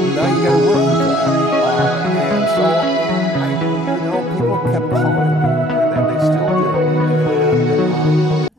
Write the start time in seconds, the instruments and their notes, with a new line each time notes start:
Already playing: string machine E3 C#4 G#4 C#5, synth texture F#5
0.22 analog synth bass C#3, analog synth lead G#4
0.48 analog synth bass C#3
0.74 analog synth bass C#3, analog synth lead E5
1.00 analog synth bass C#4
1.26 analog synth bass C#3, analog synth lead D#5
1.38 string machine B4
1.52 analog synth bass C#4
1.65 analog synth lead F#5
1.78 analog synth bass C#3
2.04 analog synth bass F#3, analog synth lead E5
2.31 analog synth bass G#3
2.57 analog synth bass F#3
2.83 analog synth bass C#4
3.09 analog synth bass F#3
3.35 analog synth bass C#3
3.61 analog synth bass E3
3.87 analog synth bass C#4
4.13 analog synth bass B3
4.39 analog synth bass B2, string machine D#3, analog synth lead B4, synth texture F#5
4.49 string machine F#4
4.62 analog synth bass B2, string machine B3
4.91 analog synth bass B2, analog synth lead F#5
5.16 analog synth bass D#3, string machine C#5
5.43 analog synth bass B2, analog synth lead E5
5.70 analog synth bass B3
5.95 analog synth bass B2, analog synth lead D#5
6.22 analog synth bass D#3
6.48 analog synth bass F#3, analog synth lead C#5
6.74 analog synth bass D#3, analog synth lead B4
7.00 analog synth bass B3
7.26 analog synth bass D#3, analog synth lead A4
7.52 analog synth bass B2
7.78 analog synth bass F#3
8.04 analog synth bass D#3
8.30 analog synth bass D#3